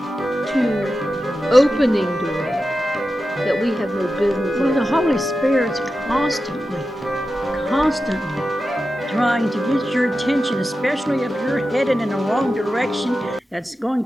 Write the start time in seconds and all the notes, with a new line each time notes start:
0.01 G3 B3 D4 G4, snare
0.18 G1 G4 B4, kick
0.31 snare
0.41 G3 B3 D4 G4 C5 D#5, snare
0.53 snare
0.60 D2 B4 D5, snare
0.83 G3 B3 D4 G4 G#4 C5, snare
0.93 snare
1.01 G1 G4 B4, kick
1.12 snare
1.22 G3 B3 D4 G4 G#4 C5, snare
1.32 snare
1.40 G3 B3 D4 G4 B4 D5, snare
1.50 snare
1.56 C2 G4 C5, kick
1.71 snare
1.80 G3 C4 D#4 G4 B4, snare
1.92 snare
1.99 G2 G4 C5, snare
2.21 G3 C4 D#4 G4 B4, snare
2.26 G#4 D5
2.30 B4, snare
2.34 D5
2.40 C2 C5 D#5, kick
2.47 D5 F5
2.52 snare
2.58 G3 C4 D#4 G4 C5 D#5, snare
2.69 snare
2.76 G3 C4 D#4 G4, snare
2.87 snare
2.94 G1 G4, kick
2.98 B4
3.08 snare
3.17 G3 B3 D4 G4 C5 D#5, snare
3.28 snare
3.35 D2 B4 D5, snare
3.57 G3 B3 D4 G4 G#4, snare
3.63 C5
3.68 snare
3.76 G1 G4, kick
3.81 B4
3.88 snare
3.95 G3 B3 D4 G4 G#4, snare
4.00 C5
4.07 snare
4.14 G3 B3 D4 G4 B4, snare
4.18 D5
4.23 G#4, snare
4.27 F1 G#4 C5, kick
4.35 B4
4.44 snare
4.53 G#3 C4 F4 G#4, snare
4.64 B4 D5, snare
4.70 C2 G#4 C5, snare
4.95 G#3 C4 F4 G#4, snare
5.06 C5 D#5
5.12 F1 G#4 D5, kick
5.24 snare
5.33 G#3 C4 F4 G#4, snare
5.43 snare
5.50 G#3 C4 F4 G#4 C5 D#5, snare
5.60 snare
5.64 G1 G4 B4, kick
5.80 snare
5.88 G3 B3 D4 G4 D#5, snare
5.93 C5
6.00 snare
6.06 D2 D5, snare
6.12 B4
6.29 G3 B3 D4 G4 C5, snare
6.33 G#4
6.41 snare
6.48 G1 G4 B4, kick
6.59 snare
6.67 G3 B3 D4 G4 G#4 C5, snare
6.79 snare
6.86 G3 B3 D4 G4, snare
6.95 snare
7.01 C2 G4 C5, kick
7.14 snare
7.25 G3 C4 D#4 G4 B4, snare
7.35 snare
7.42 G2 G4 C5, snare
7.65 G3 C4 D#4 G4 B4 D5, snare
7.74 snare
7.82 C2 C5 D#5, kick
7.93 snare
8.04 G3 C4 D#4 G4, snare
8.12 snare
8.20 G3 C4 D#4 G4, snare
8.29 snare
8.35 G1 G4 B4, kick
8.49 snare
8.59 G3 B3 D4 G4 C5 D#5, snare
8.68 D5 F5, snare
8.73 D2 C5 D#5
8.78 snare
8.98 G3 B3 D4 G4 B4 D5, snare
9.03 C5 D#5
9.08 B4 D5, snare
9.16 G1 G4 C5, kick
9.28 snare
9.37 G3 B3 D4 G4 B4, snare
9.45 snare
9.54 G3 B3 D4 G4 G#4 C5, snare
9.63 snare
9.70 G1 G4 B4, kick
9.81 G#4 C5, snare
9.89 G4 B4, snare
9.94 G3 B3 D4 G4
10.11 D2, snare
10.23 snare
10.33 G3 B3 D4 G4, snare
10.44 snare
10.52 G1, kick
10.63 snare
10.72 G3 B3 D4 G4, snare
10.88 G3 B3 D4 G4, snare
10.97 snare
11.06 G1 G4, kick
11.17 snare
11.28 G3 B3 D4 G4 C5, snare
11.37 snare
11.47 D2 B4, snare
11.69 G3 B3 D4 G4 G#4, snare
11.78 snare
11.87 G1 G4, kick
11.98 snare
12.08 G3 B3 D4 G4 G#4, snare
12.18 snare
12.23 G3 B3 D4 G4 B4, snare
12.35 snare
12.41 C2 G#4, kick
12.53 snare
12.64 G3 C4 D#4 G4, snare
12.74 snare
12.81 G2 G#4, snare
13.04 G3 C4 D#4 G4 B4, snare
13.13 snare
13.21 C2 C5, kick
13.32 snare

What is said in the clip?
to The Holy Spirit. opening doors that we have no business Well, the opening. Holy Spirit's constantly, constantly trying to get your attention, especially if you're headed in a wrong direction that's going